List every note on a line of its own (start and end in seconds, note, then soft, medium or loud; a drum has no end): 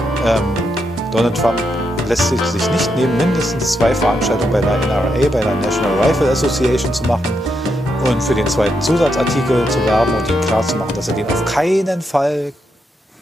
0.00 0.51 C2 medium
0.00 0.74 G2 medium
0.00 0.29 D#3 medium
0.00 0.29 C4 medium
0.00 0.74 D4 medium
0.00 0.30 D5 medium
0.16 high bongo soft
0.16 high conga soft
0.16 high timbale medium
0.16 claves medium
0.16 maracas medium
0.36 0.54 A#3 medium
0.36 0.54 A#4 medium
0.36 0.54 A#5 medium
0.36 high bongo medium
0.36 high conga medium
0.36 low timbale medium
0.36 maracas medium
0.56 0.94 F2 medium
0.56 0.90 F3 medium
0.56 0.90 F4 medium
0.56 0.90 F5 medium
0.56 high conga medium
0.56 high timbale medium
0.56 maracas soft
0.77 high bongo medium
0.77 high conga soft
0.77 high timbale medium
0.77 claves medium
0.77 maracas medium
0.97 1.16 C2 medium
0.97 1.31 A3 medium
0.97 1.31 A4 medium
0.97 1.31 A5 medium
0.97 high bongo soft
0.97 high conga soft
0.97 maracas medium
1.17 2.13 A#1 medium
1.17 high bongo soft
1.17 low bongo medium
1.17 high conga soft
1.17 high timbale medium
1.17 low timbale medium
1.17 maracas medium
1.31 1.40 D2 medium
1.31 1.40 B3 medium
1.38 1.99 F2 medium
1.38 1.71 F3 medium
1.38 1.99 C4 loud
1.38 1.71 F4 medium
1.38 1.72 F5 medium
1.38 high bongo soft
1.38 high conga medium
1.38 maracas soft
1.58 high bongo medium
1.58 high conga soft
1.58 high timbale medium
1.58 claves medium
1.58 maracas medium
1.78 2.12 A3 medium
1.78 2.12 A4 medium
1.78 2.12 A5 medium
1.78 high bongo soft
1.78 high conga soft
1.98 high bongo medium
1.98 high conga medium
1.98 high timbale medium
1.98 low timbale medium
1.98 maracas medium
2.17 2.75 F2 loud
2.17 2.28 F2 medium
2.17 2.52 A#3 medium
2.17 2.28 D4 medium
2.17 2.52 A#4 medium
2.17 2.52 A#5 medium
2.17 high conga soft
2.17 low conga medium
2.17 high timbale loud
2.17 claves medium
2.17 maracas soft
2.38 2.48 F2 medium
2.38 2.49 C4 medium
2.38 high bongo medium
2.38 high conga soft
2.38 maracas medium
2.59 3.01 C2 medium
2.59 2.93 F3 medium
2.59 3.02 A3 loud
2.59 2.93 F4 medium
2.59 2.93 F5 medium
2.59 high bongo soft
2.59 high conga soft
2.59 high timbale medium
2.59 maracas medium
2.79 3.74 A#1 medium
2.79 high bongo soft
2.79 low bongo medium
2.79 high conga medium
2.79 high timbale medium
2.79 low timbale medium
2.79 claves medium
2.79 maracas medium
2.99 3.60 D2 medium
2.99 3.17 A3 medium
2.99 3.61 A#3 medium
2.99 3.17 A4 medium
2.99 3.17 A5 medium
2.99 high bongo soft
2.99 maracas soft
3.19 3.54 F3 medium
3.19 3.54 F4 medium
3.19 3.54 F5 medium
3.19 high bongo medium
3.19 high conga soft
3.19 high timbale medium
3.19 maracas medium
3.40 high bongo soft
3.40 high conga soft
3.40 high timbale medium
3.40 claves medium
3.40 maracas medium
3.60 3.78 A#3 medium
3.60 3.78 A#4 medium
3.60 3.78 A#5 medium
3.60 high bongo medium
3.60 high conga medium
3.60 low timbale medium
3.60 maracas medium
3.80 4.18 G1 medium
3.80 4.00 D#2 medium
3.80 4.14 F3 medium
3.80 4.00 C4 medium
3.80 4.15 F4 medium
3.80 4.15 F5 medium
3.80 high conga loud
3.80 high timbale medium
3.80 maracas soft
4.00 4.57 D2 medium
4.00 4.58 B3 medium
4.00 high bongo medium
4.00 high conga soft
4.00 high timbale loud
4.00 claves medium
4.00 maracas medium
4.21 4.40 B1 medium
4.21 4.55 B3 medium
4.21 4.55 B4 medium
4.21 4.55 B5 medium
4.21 high bongo soft
4.21 high conga soft
4.21 low timbale loud
4.21 maracas medium
4.41 5.36 C2 loud
4.41 high bongo soft
4.41 low bongo medium
4.41 high conga soft
4.41 low timbale loud
4.41 maracas medium
4.62 5.19 D#2 medium
4.62 4.79 D#3 medium
4.62 5.19 C4 medium
4.62 4.79 D#4 medium
4.62 4.79 D#5 medium
4.62 high bongo soft
4.62 high conga medium
4.62 low timbale medium
4.62 maracas soft
4.82 high bongo medium
4.82 high timbale medium
4.82 claves medium
4.82 maracas medium
5.03 5.36 D#3 medium
5.03 5.36 D#4 medium
5.03 5.36 D#5 medium
5.03 high bongo soft
5.03 high conga soft
5.22 high bongo medium
5.22 high conga loud
5.22 high timbale medium
5.22 low timbale medium
5.22 maracas medium
5.42 5.99 G1 loud
5.42 5.76 F3 medium
5.42 5.67 D4 medium
5.42 5.77 F4 medium
5.42 5.77 G4 medium
5.42 high conga soft
5.42 high timbale loud
5.42 claves medium
5.42 maracas soft
5.46 5.66 F2 medium
5.62 5.86 A2 medium
5.62 5.87 F4 loud
5.62 high bongo medium
5.62 high conga soft
5.62 maracas medium
5.84 6.27 F2 medium
5.84 6.17 F3 medium
5.84 6.28 D4 loud
5.84 6.17 F4 medium
5.84 6.17 G4 medium
5.84 high bongo soft
5.84 high conga soft
5.84 high timbale medium
6.03 6.98 C2 medium
6.03 high bongo soft
6.03 low bongo medium
6.03 high conga medium
6.03 high timbale medium
6.03 low timbale medium
6.03 claves medium
6.03 maracas medium
6.25 6.85 D#2 medium
6.25 6.41 G3 medium
6.25 6.86 C4 medium
6.25 6.41 G4 medium
6.25 6.41 A#4 medium
6.25 high bongo soft
6.25 maracas soft
6.44 6.61 D#3 medium
6.44 6.61 D#4 medium
6.44 6.61 D#5 medium
6.44 high bongo medium
6.44 high conga soft
6.44 high timbale medium
6.44 maracas medium
6.64 6.81 G3 medium
6.64 6.81 G4 medium
6.64 6.82 A#4 medium
6.64 high bongo soft
6.64 high conga soft
6.64 high timbale medium
6.64 claves medium
6.64 maracas medium
6.84 7.18 D#3 medium
6.84 7.18 D#4 medium
6.84 7.18 D#5 medium
6.84 high bongo medium
6.84 high conga medium
6.84 low timbale medium
6.84 maracas medium
7.04 7.42 F2 loud
7.04 high conga medium
7.04 high timbale medium
7.04 maracas soft
7.24 7.42 A#3 medium
7.24 7.42 A#4 medium
7.24 7.42 C5 medium
7.24 high bongo medium
7.24 high conga soft
7.24 high timbale medium
7.24 claves medium
7.24 maracas medium
7.44 7.63 D2 medium
7.44 7.79 D#3 medium
7.44 7.79 D#4 medium
7.44 7.79 D#5 medium
7.44 high bongo soft
7.44 high conga soft
7.44 maracas medium
7.64 8.60 C2 medium
7.64 high bongo soft
7.64 low bongo medium
7.64 high conga soft
7.64 high timbale medium
7.64 low timbale medium
7.64 maracas medium
7.86 8.64 G2 medium
7.86 8.19 G3 medium
7.86 8.64 D4 medium
7.86 8.19 G4 medium
7.86 8.19 A#4 medium
7.86 high bongo soft
7.86 high conga medium
7.86 maracas soft
8.05 high bongo medium
8.05 high conga soft
8.05 high timbale medium
8.05 claves medium
8.05 maracas medium
8.25 8.59 D#3 medium
8.25 8.60 C4 medium
8.25 8.60 D5 medium
8.25 high bongo soft
8.25 high conga soft
8.46 high bongo medium
8.46 high conga medium
8.46 high timbale medium
8.46 low timbale medium
8.46 maracas medium
8.66 9.23 G1 loud
8.66 8.88 G2 medium
8.66 9.00 F3 medium
8.66 8.90 D#4 medium
8.66 9.00 F4 medium
8.66 9.00 G4 medium
8.66 high conga soft
8.66 high timbale medium
8.66 claves medium
8.66 maracas soft
8.87 9.08 A2 medium
8.87 9.11 F4 loud
8.87 high bongo medium
8.87 high conga soft
8.87 maracas medium
9.06 9.49 B2 medium
9.06 9.40 F3 medium
9.06 9.41 F4 medium
9.06 9.41 G4 medium
9.06 9.50 G4 medium
9.06 high bongo soft
9.06 high conga soft
9.06 high timbale medium
9.27 10.22 C2 medium
9.27 high bongo soft
9.27 low bongo medium
9.27 high conga medium
9.27 high timbale medium
9.27 low timbale medium
9.27 claves medium
9.27 maracas medium
9.47 9.68 A2 medium
9.47 9.64 G3 medium
9.47 9.70 F4 medium
9.47 9.64 G4 medium
9.47 9.64 A#4 medium
9.47 high bongo soft
9.47 maracas soft
9.67 9.90 C3 medium
9.67 9.84 D#3 medium
9.67 9.84 D#4 medium
9.67 9.91 A4 loud
9.67 9.85 D#5 medium
9.67 high bongo medium
9.67 high conga soft
9.67 high timbale medium
9.67 maracas medium
9.87 10.28 A#2 medium
9.87 10.04 G3 medium
9.87 10.04 G4 medium
9.87 10.28 G4 loud
9.87 10.04 A#4 medium
9.87 high bongo soft
9.87 high conga soft
9.87 high timbale medium
9.87 claves medium
10.07 10.41 D#3 medium
10.07 10.41 D#4 medium
10.07 10.41 D#5 medium
10.07 high bongo medium
10.07 high conga medium
10.07 low timbale medium
10.07 maracas medium
10.28 10.66 F2 medium
10.28 10.85 D#3 medium
10.28 10.85 A#4 medium
10.28 high conga medium
10.28 high timbale medium
10.28 maracas soft
10.47 10.64 A#3 medium
10.47 10.65 A#4 medium
10.47 10.65 C5 medium
10.47 high bongo medium
10.47 high conga soft
10.47 high timbale medium
10.47 claves medium
10.47 maracas medium
10.68 10.87 C2 medium
10.68 11.02 D#3 medium
10.68 11.02 D#4 medium
10.68 11.02 D#5 medium
10.68 high bongo medium
10.68 high conga soft
10.68 high timbale medium
10.88 11.24 A#1 medium
10.88 low bongo medium
10.88 high conga soft
10.88 maracas medium
11.09 11.26 F3 medium
11.09 11.26 F4 medium
11.09 11.26 A4 medium
11.09 low bongo medium
11.09 high conga medium
11.09 low timbale medium
11.09 maracas soft
11.28 11.48 A#1 medium
11.28 11.48 A2 medium
11.28 11.48 A#3 medium
11.28 11.48 F4 medium
11.28 11.49 F4 medium
11.28 11.48 A4 medium
11.28 11.48 A#4 medium
11.28 11.48 C5 medium
11.28 11.49 D5 medium
11.28 low bongo medium
11.28 low conga loud
11.28 low timbale medium
11.28 claves medium
11.28 maracas loud